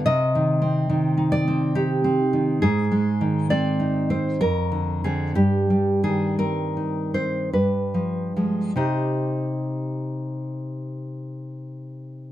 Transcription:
0.06 C3 D#5
0.35 D#3
0.62 C4
0.90 D#3
1.17 D#4
1.32 D5
1.48 C4
1.75 D#4 G4
2.04 C4
2.33 D#3
2.62 G#2 G#4
2.92 G#3
3.21 D#3
3.50 C4 D5
3.80 D#4
4.10 C4 C5
4.41 F2 A#4
4.72 D3
5.04 D3 C4 G#4
5.35 G2 G4
5.70 G3
6.04 D#3 G#4
6.39 C4 A#4
6.77 D#4
7.14 C4 C5
7.53 G2 B4
7.94 F3
8.37 F3 G#3
8.76 C3 D#4 G4 C5 D#5

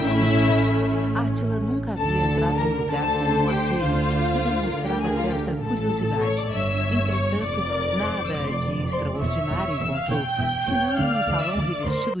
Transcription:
0.04 A1 A3 C#4 E4 E5
1.98 D2 D3 A4 A5
2.59 A#4 A#5
2.89 D2 D3 A4 C5 A5
3.50 G4 G5
3.80 D2 D3 F4 F5
4.71 D2 D3 A#4
4.86 G4 G5
5.01 G#4 G#5
5.16 F4 F5
5.31 G4 G5
5.62 A1 A2 A4 A5
6.22 C#5 C#6
6.37 D5 D6
6.52 G1 G2 C#5 E5 E6
7.12 C#5 C#6
7.42 F1 F2 D5 D6
7.72 A#4
8.02 C5
8.26 E6
8.32 F1 F2 D5 D6
8.44 C6
8.54 D6
8.91 C5 C6
9.21 E1 E2 C#5 E5 C#6
9.51 E1 E2
9.80 E1 E2 E5 E6
9.94 F5 F6
10.09 E1 E2 C#5 G5 G6
10.38 E1 E2 E5
10.68 E1 E2 C#5
10.96 D2 D3 D5 F5 F6
11.27 D2 D3
11.40 E5 E6
11.54 D2 D3 D5 D6
11.84 D2 D3 A#4 C5 C6

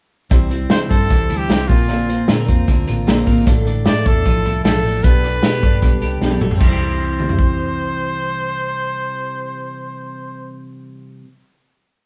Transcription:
0.30 C2 C3 E3 G3 C4 E4 C5, kick, closed hi-hat
0.50 G3 C4 E4 C5, closed hi-hat
0.70 C3 E3 G3 C4 E4 C5, snare, closed hi-hat
0.89 G2 G3 C4 E4 A4 C5, kick, closed hi-hat
1.09 C2 E3 G3 C4 E4 C5, kick, closed hi-hat
1.28 D2 G3 C4 E4 C5, closed hi-hat
1.37 G4
1.48 C2 C3 E3 G3 C4 E4 C5, snare, closed hi-hat
1.67 A#1 A#2 A#3 C4 F4 A#4, kick, open hi-hat
1.87 A#2 D3 A#3 C4 F4 A#4, closed hi-hat
2.07 A#3 C4 F4 A#4, closed hi-hat
2.27 A#2 D3 A#3 C4 F4 A#4, snare, closed hi-hat
2.47 F2 A#3 C4 F4 A#4, kick, closed hi-hat
2.67 D2 D3 A#3 C4 F4 A#4, kick, closed hi-hat
2.87 A1 A#3 C4 F4 A#4, closed hi-hat
3.06 A#1 A#2 D3 A#3 C4 F4 A#4, snare, closed hi-hat
3.26 A1 A#3 C4 F4 A#4, kick, open hi-hat
3.45 A1 A2 F3 A3 D4 E4 A4, kick, closed hi-hat
3.66 A3 D4 E4 A4, closed hi-hat
3.85 A2 F3 A3 D4 E4 A4 D5, snare, closed hi-hat
4.05 E2 A3 D4 E4 A4, kick, closed hi-hat
4.25 A1 F3 A3 D4 E4 A4, kick, closed hi-hat
4.44 C2 A3 D4 E4 A4, closed hi-hat
4.64 B1 A2 F3 A3 D4 E4 A4, snare, closed hi-hat
4.83 A1 A3 D4 E4 A4, open hi-hat
5.04 B1 B2 B3 D4 G4 A4 B4, kick, closed hi-hat
5.23 D4 A4, closed hi-hat
5.43 B2 B3 D4 G4 A4, snare, closed hi-hat
5.62 G2 D4 G4 A4, kick, closed hi-hat
5.82 B1 G3 B3 D4 G4 A4, kick, closed hi-hat
6.01 C2 D4 G4 A4, closed hi-hat
6.21 B1 B3 C4 D4 G4 A4, snare
6.31 D4, high tom
6.41 A1 A3 D4 G4 A4, mid tom
6.51 floor tom
6.57 C2 C3 E3 C5, kick, crash
6.64 G3 C4
6.69 E4 G4 C5
7.20 mid tom
7.29 floor tom
7.39 kick

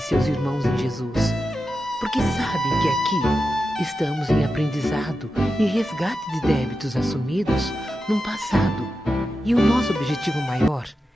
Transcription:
0.00 D5
0.12 G1 B2 E3 G3 B3 F#4 C5
0.37 B4
0.63 G1 B2 E3 G3 B3 F#4
1.14 A1 E3 G3 C4 E4 E5
1.54 C5
1.67 B5
2.06 A5
2.18 E1 E3 G3 C4 E4 G5
2.45 B5
2.70 A1 E3 G3 C4 E4
3.23 D2 D3 A3 D4 F#4 A5
3.75 G5
4.17 F#5
4.28 A1 D3 A3 D4 F#4 E5
4.56 D5
4.83 D2 D3 A3 D4 F#4
5.36 G1 D3 G3 A3 B3 G4 E5
5.76 D5
5.88 B5
6.29 A5
6.43 D2 D3 G3 A3 B3 G4 G5
6.95 G1 D3 G3 A3 B3 G4
7.47 C2 C3 E3 G3 C4 E4 G4 G5
7.88 E5
8.01 C6
8.42 B5
8.52 G1 C3 E3 G3 C4 E4 G4 A5
9.06 C2 C3 E3 G3 C4 E4 G4
9.32 C2
9.56 D2 D3 G3 B3 D4 G4 D5
9.95 B4
10.09 G5
10.47 F#5
10.60 D2 D3 A3 C4 D4 F#4 E5

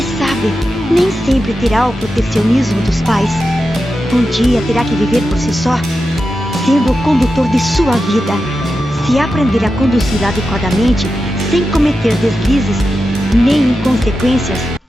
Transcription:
Already playing: G1 G2 E4
0.28 ride
0.62 A1 A2, kick, ride
0.97 snare, ride
1.31 G1 G2, kick, ride
1.66 kick, ride
2.01 ride
2.18 A1 A2, kick
2.35 snare, ride
2.71 ride
2.88 E1 E2, kick
3.06 B5, ride
3.25 A5
3.40 G5, ride
3.59 E5
3.73 B1 B2 D5, snare, ride
3.93 B4
4.10 A#4, ride
4.27 A4
4.44 D2 D3 G4, kick, crash
4.63 E4
4.79 D4, ride
5.14 snare, ride
5.31 E2 E3, kick
5.49 ride
5.84 ride
6.17 G2 G3 B5, kick, ride
6.53 snare, ride
6.87 E2 E3 A5, kick, ride
7.22 kick, ride
7.57 ride
7.75 G2 G3, kick
7.92 D6, snare, ride
8.27 D6, ride
8.43 D2 D3
8.62 C2 C3, snare
8.79 D2 D3
8.97 high tom
9.13 C2 C3
9.31 E2 E3, mid tom
9.48 G2 G3, mid tom
9.67 A2 A3, floor tom
9.84 floor tom
10.00 E1 E2, kick, crash
10.35 ride
10.71 snare, ride
10.88 G1 G2, kick
11.05 ride
11.40 ride
11.75 A1 A2, kick, ride
12.10 snare, ride
12.45 G1 G2, kick, ride
12.80 kick, ride
13.15 ride
13.32 A1 A2, kick
13.50 snare, ride
13.85 ride
14.01 E1 E2, kick
14.20 ride
14.55 ride

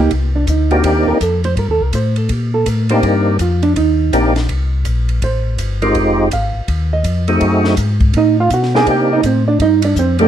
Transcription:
0.00 D#4 G4
0.11 C2, kick, ride
0.36 D4
0.47 D2 D#4, kick, hi-hat pedal, ride
0.71 A#3 C4 D4 D#4 F#4 G4, ride
0.84 D#2 G4, kick, ride
1.07 D#2 A#4
1.20 F2 A4, kick, hi-hat pedal, ride
1.44 C5, ride
1.57 G2 A#4, kick, ride
1.68 D#2 A4
1.81 C2 A#4
1.93 A2 C5, kick, hi-hat pedal, ride
2.16 A4, ride
2.29 A#2 G4, kick, ride
2.54 A4
2.66 A2 A#4, kick, hi-hat pedal, ride
2.89 A#3 C4 D4 D#4 G4 C5, ride
3.03 G2 A#4, kick, ride
3.39 F2 F4, kick, hi-hat pedal, ride
3.63 D4, ride
3.76 D#2 D#4, kick, ride
4.13 A#1 A#3 C4 D4 D#4 G4, kick, hi-hat pedal, ride
4.36 snare, ride
4.49 C2, kick, ride
4.85 A#1, kick, hi-hat pedal, ride
5.09 ride
5.22 A1 C5, kick, ride
5.58 G1, kick, hi-hat pedal, ride
5.82 G#3 C4 D#4 F4 G4 A#4, ride
5.95 F1, kick, ride
6.31 G#1 F5, kick, hi-hat pedal, ride
6.55 G#1
6.68 D#2, kick, ride
6.93 D#5
7.04 F2, kick, hi-hat pedal, ride
7.28 A3 C4 D#4 F#4 G#4, ride
7.41 F#2, kick, ride
7.64 snare
7.77 G#2, kick, hi-hat pedal, ride
8.00 kick, ride
8.14 A2 D#4, kick, ride
8.18 D#5
8.40 F4 F5
8.50 B2 F#4 F#5, kick, hi-hat pedal, ride
8.63 snare
8.74 A#3 C4 D4 D#4 G4 G#4 G#5, snare
8.86 C3 G4, kick, ride
8.91 G5
9.13 D#4 D#5
9.23 A2 C4 C5, kick, hi-hat pedal, ride
9.48 D4 D5
9.59 G2 D#4 D#5, kick, ride
9.82 D4 D5, ride
9.96 F2 C4 C5, kick, hi-hat pedal
10.19 A3 A#3 C4 D4 D#4 G4 A4, ride

